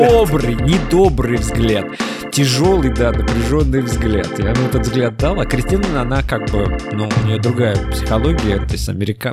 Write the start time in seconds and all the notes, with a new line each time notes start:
0.09 D1 D3 A3 C4 F4, kick, closed hi-hat
0.40 closed hi-hat
0.59 kick
0.73 snare, clap, closed hi-hat
1.04 kick, closed hi-hat
1.22 D3 A3 C4 F4
1.36 E1, kick, closed hi-hat
1.55 kick
1.69 closed hi-hat
2.00 D3 A3 C4 F4, snare, clap, closed hi-hat
2.32 D3 A3 C4 F4, closed hi-hat
2.63 C2 E3 A3 C4 G4, kick, closed hi-hat
2.96 closed hi-hat
3.14 kick
3.28 snare, clap, closed hi-hat
3.60 kick, closed hi-hat
3.77 C2 E3 A3 C4 G4
3.92 D2, kick, closed hi-hat
4.24 closed hi-hat
4.42 kick
4.55 snare, clap, closed hi-hat
4.73 kick
4.88 closed hi-hat
5.19 D1 D3 A3 C4 F4, kick, closed hi-hat
5.51 closed hi-hat
5.69 kick
5.83 snare, clap, closed hi-hat
6.15 kick, closed hi-hat
6.32 D3 A3 C4 F4
6.47 E1, kick, closed hi-hat
6.66 kick
6.79 closed hi-hat
7.11 D3 A3 C4 F4, snare, clap, closed hi-hat
7.42 D3 A3 C4 F4, closed hi-hat
7.74 C2 E3 A3 C4 G4, kick, closed hi-hat
8.06 closed hi-hat
8.25 kick
8.39 snare, clap, closed hi-hat
8.70 kick, closed hi-hat